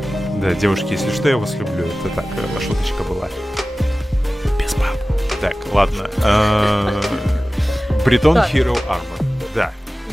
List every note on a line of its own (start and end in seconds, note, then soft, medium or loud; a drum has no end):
0.00 0.35 C3 medium
0.00 2.68 C3 medium
0.00 0.57 D#3 medium
0.00 0.55 G3 medium
0.00 2.69 G3 medium
0.00 2.69 D#4 loud
0.13 1.21 C5 medium
0.13 0.74 D#5 medium
0.35 1.43 C4 medium
0.57 1.42 G3 medium
0.78 1.20 D#3 medium
0.78 0.96 C#5 medium
1.00 2.08 C3 medium
1.00 1.30 C5 loud
1.21 2.29 D#3 medium
1.32 1.62 D#5 medium
1.43 2.28 G3 medium
1.64 1.82 C#5 medium
1.86 2.72 C5 medium
1.86 2.47 C5 medium
1.86 reverse cymbal medium
2.08 2.72 C4 medium
2.29 2.72 G3 loud
2.51 2.72 D#3 medium
2.51 2.69 A#4 medium
2.72 3.35 F1 loud
2.72 3.03 G#4 medium
2.72 crash loud
3.05 3.35 A#4 medium
3.37 3.55 G#4 medium
3.58 4.20 C5 medium
3.58 snare loud
3.58 clap loud
3.80 4.11 C2 loud
4.13 4.44 F1 loud
4.24 4.41 A#4 medium
4.45 4.76 F1 loud
4.45 4.75 G#4 loud
4.77 5.08 F1 loud
4.77 5.08 C5 medium
5.10 5.33 F1 loud
5.10 5.28 A#4 medium
5.31 5.44 C2 loud
5.31 5.92 G#4 medium
5.31 snare loud
5.31 clap loud
5.42 5.52 F1 loud
5.74 5.95 D#1 loud
5.96 6.14 A#4 medium
6.18 7.22 C2 loud
6.18 6.48 C5 loud
6.50 6.80 C#5 medium
6.82 7.00 C5 medium
7.03 7.65 D#5 medium
7.03 snare loud
7.03 clap loud
7.26 7.57 C2 loud
7.58 7.89 C2 loud
7.68 7.87 C#5 medium
7.90 8.21 C2 loud
7.90 8.21 C5 loud
8.23 8.46 C2 loud
8.23 8.53 D#5 medium
8.44 8.55 C3 loud
8.55 8.97 C2 loud
8.55 8.73 C#5 medium
8.76 9.37 C5 medium
8.76 snare loud
8.76 clap loud
9.20 9.41 C3 loud
9.41 9.47 A#4 medium